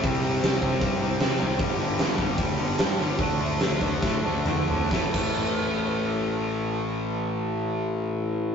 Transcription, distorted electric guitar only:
\new Staff \with { instrumentName = "Distorted electric guitar" } { \clef bass \time 4/4 \key d \major \tempo 4 = 140 <c g c'>8 <c g c'>8 <c g c'>8 <c g c'>8 <c g c'>8 <c g c'>8 <c g c'>8 <c g c'>8 | <g, d g>8 <g, d g>8 <g, d g>8 <g, d g>8 <g, d g>8 <g, d g>8 <g, d g>8 <g, d g>8 | <d a d'>8 <d a d'>8 <d a d'>8 <d a d'>8 <d a d'>8 <d a d'>8 <d a d'>8 <d a d'>8 | <a, e a>8 <a, e a>2.~ <a, e a>8~ |
<a, e a>1 | }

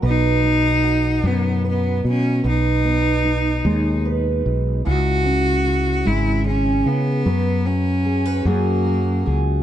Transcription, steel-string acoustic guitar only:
\new Staff \with { instrumentName = "Steel-string acoustic guitar" } { \time 6/8 \key b \major \tempo 4. = 50 << { b'8 dis'8 fis'4 b'4 | b'8 b8 dis'4 b'4 | e'8 cis'8 e'4 gis'4 | b'8 fis'8 gis'16 b'16 <cis' fis' gis'>8 fis'8 gis'8 | } \\ { <b, fis>4. fis4. | b,4. gis4. | cis4. gis4. | fis4. fis4. | } >> }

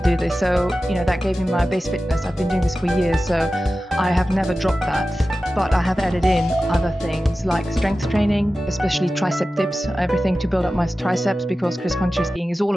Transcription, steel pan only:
\new Staff \with { instrumentName = "Steel pan" } { \time 4/4 \key d \major \tempo 4 = 116 fis''8 d''8 \tuplet 3/2 { e''8 fis''4~ } fis''8. r4 r16 | e''8. fis''8. g''8 a''8 g''16 fis''8. g''16 a''16~ | a''16 r8. e''16 fis''16 g''8. a''16 fis''8 e''4 | r1 |
r4 fis''4 e''8 d''4 b'8~ | b'2. cis''8 d''8 | }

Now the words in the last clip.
do this. So, you know, that gave me my base fitness. I've been doing this for years. So I have never dropped that but I have added in other things like strength training, especially tricep dips, everything to build up my triceps because cross country skiing is all